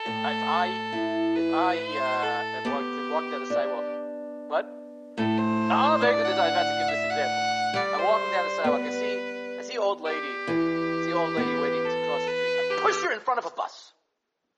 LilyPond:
<<
  \new Staff \with { instrumentName = "Fiddle" } { \time 3/4 \key a \dorian \tempo 4 = 70 a'4. b'8 c''8 a'8 | g'4. r4. | a'16 c''8. d''16 fis''8. e''16 fis''8. | d''16 c''8. b'4 r8 g'8~ |
g'4. a'8 b'8 g'8 | }
  \new Staff \with { instrumentName = "Steel-string acoustic guitar" } { \time 3/4 \key a \dorian a,4 e'2 | b4 d'2 | a,4 d'2 | g4 b2 |
e4 b2 | }
>>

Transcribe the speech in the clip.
If, if I, if I, uh, am walking, walking down the sidewalk, what? Oh, very good. I'm about to give this example. I'm walking down the sidewalk. I see, I see old lady, see old lady waiting to cross the street. I push her in front of a bus.